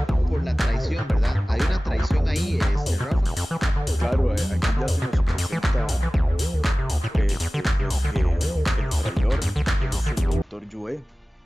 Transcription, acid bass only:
0.09 0.24 D2 loud
0.23 0.36 F2 medium
0.34 0.50 F3 medium
0.48 0.57 D3 loud
0.59 0.67 E2 medium
0.73 0.86 C3 medium
0.84 0.92 C2 medium
0.99 1.02 A2 loud
1.10 1.18 C2 medium
1.24 1.33 D1 medium
1.35 1.40 G2 loud
1.49 1.55 D2 medium
1.60 1.72 D2 loud
1.74 1.78 F2 medium
1.85 1.97 D2 medium
1.99 2.06 D2 loud
2.11 2.26 E2 loud
2.25 2.37 G2 medium
2.36 2.51 G3 loud
2.50 2.59 E3 loud
2.61 2.69 F2 medium
2.75 2.88 D3 medium
2.86 2.94 D2 loud
3.00 3.04 B2 loud
3.12 3.19 D2 medium
3.26 3.35 E1 medium
3.37 3.44 F2 loud
3.51 3.57 E3 loud
3.62 3.70 F2 medium
3.76 3.89 D3 medium
3.87 3.95 D2 loud
4.01 4.07 E3 medium
4.12 4.28 E2 loud
4.26 4.39 G2 medium
4.38 4.53 G3 medium
4.52 4.61 E3 loud
4.63 4.71 F2 medium
4.77 4.89 D3 medium
4.88 4.96 D2 loud
5.02 5.06 B2 loud
5.13 5.21 D2 loud
5.27 5.36 E1 medium
5.38 5.46 F2 loud
5.52 5.59 E3 loud
5.63 5.71 F2 medium
5.78 5.90 D3 medium
5.89 5.97 D2 loud
6.03 6.09 E3 medium
6.14 6.30 D2 loud
6.28 6.41 F2 medium
6.39 6.55 F3 loud
6.53 6.62 D3 loud
6.64 6.72 E2 medium
6.79 6.91 C3 medium
6.90 6.97 C2 loud
7.04 7.08 A2 loud
7.15 7.23 C2 medium
7.29 7.38 D1 loud
7.40 7.48 E2 loud
7.54 7.60 D3 loud
7.65 7.73 E2 medium
7.79 7.92 C3 medium
7.90 7.98 C2 loud
8.05 8.11 D3 medium
8.16 8.31 D2 loud
8.30 8.42 F2 medium
8.41 8.56 F3 loud
8.55 8.64 D3 loud
8.66 8.74 E2 medium
8.80 8.93 C3 medium
8.91 8.99 C2 loud
9.05 9.09 A2 loud
9.16 9.24 C2 loud
9.31 9.40 D1 loud
9.42 9.49 E2 medium
9.56 9.62 D3 medium
9.67 9.75 E2 medium
9.81 9.94 C3 medium
9.92 10.00 C2 medium
10.06 10.12 D3 medium
10.17 10.33 E2 loud
10.31 10.42 G2 medium

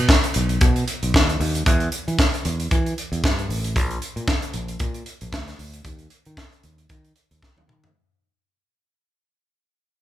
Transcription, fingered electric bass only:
0.36 0.57 B1 medium
0.62 0.83 B2 loud
1.03 1.12 B1 medium
1.15 1.36 D#2 medium
1.40 1.62 D#2 loud
1.66 1.88 E2 loud
2.08 2.17 E3 medium
2.45 2.67 E2 loud
2.71 2.93 E3 loud
3.12 3.21 E2 loud
3.24 3.45 G2 loud
3.49 3.76 A1 medium
3.76 3.97 A#1 medium
4.16 4.26 A#2 medium
4.54 4.76 A#1 medium
4.80 5.02 A#2 loud
5.22 5.31 A#1 medium
5.33 5.54 D2 loud
5.59 5.80 D2 medium
5.85 6.07 D#2 medium
6.26 6.36 D#3 medium
6.64 6.85 D#2 medium
6.90 7.12 D#3 medium
7.31 7.40 D#2 medium
7.57 7.66 D#2 medium
7.68 7.90 D#3 loud

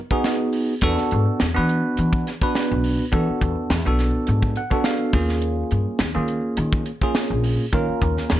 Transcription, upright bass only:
0.83 0.95 E2 medium
1.12 1.24 G#2 medium
1.41 1.53 E2 medium
1.57 1.80 E3 medium
1.98 2.22 E3 medium
2.71 2.95 B1 medium
3.13 3.25 E3 loud
3.30 muted upright bass stroke soft
3.42 3.54 E2 medium
3.70 3.83 E2 medium
3.86 4.10 B1 medium
4.28 4.52 G#2 medium
5.13 5.62 D#2 medium
5.72 5.84 G2 medium
6.00 6.13 D#2 medium
6.16 6.40 D#3 medium
6.57 6.82 D#3 medium
7.30 7.55 A#1 medium
7.73 7.86 D#3 medium
7.89 muted upright bass stroke soft
8.02 8.15 D#2 medium
8.32 8.40 D#2 medium

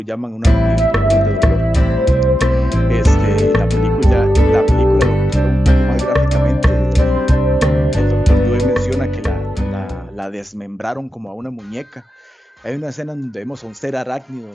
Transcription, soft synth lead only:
0.79 1.72 E5 loud
1.77 3.09 C5 loud
3.07 3.72 A4 medium
3.72 4.06 A4 medium
4.04 4.36 G4 medium
4.37 4.67 A4 medium
4.69 5.30 G4 medium
5.99 6.60 D5 loud
6.98 7.91 C5 loud
8.29 9.21 B4 loud
9.26 9.60 A4 medium
9.58 10.55 B4 medium

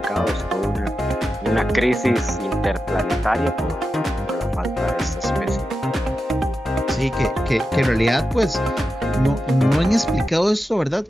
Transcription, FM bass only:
0.16 0.24 F2 loud
0.40 0.47 F1 loud
0.63 0.78 G#1 loud
0.99 1.14 C2 loud
1.22 1.37 G1 loud
1.46 1.76 G#1 loud
2.05 2.13 G#2 loud
2.29 2.36 F2 medium
2.52 2.67 G#1 medium
2.87 3.03 G#1 loud
3.11 3.26 G#1 loud
3.35 3.50 E2 medium
3.58 3.74 D#2 loud
3.94 4.02 D#3 loud
4.18 4.25 G2 medium
4.41 4.56 G1 loud
4.77 4.92 A#1 loud
5.00 5.15 D#2 medium
5.24 5.39 C#2 loud
5.47 5.62 C2 loud
5.83 5.91 C3 loud
6.07 6.14 C2 medium
6.30 6.45 C2 medium
6.66 6.81 C2 loud
6.89 7.04 A#1 loud
7.13 7.28 F#1 medium
7.36 7.51 F1 loud
7.72 7.79 F2 loud
7.96 8.03 F1 medium
8.19 8.34 G#1 loud
8.55 8.70 C2 loud
8.78 8.93 G1 loud
9.02 9.32 G#1 loud
9.61 9.68 G#2 loud
9.84 9.92 F2 medium
10.08 10.23 G#1 loud

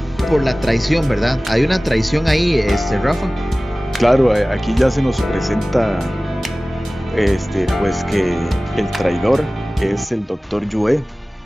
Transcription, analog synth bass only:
0.00 0.15 F1 medium
0.20 1.41 G1 loud
1.46 2.24 E1 medium
2.29 2.66 G1 medium
2.70 3.49 F1 loud
3.53 4.32 G1 medium
4.37 4.74 A1 medium
4.78 5.15 F1 medium
5.20 6.40 G1 medium
6.45 7.24 E1 loud
7.28 7.65 G1 medium
7.70 8.48 F1 loud
8.53 9.38 G1 medium
9.36 9.74 A1 medium
9.78 10.05 B1 medium

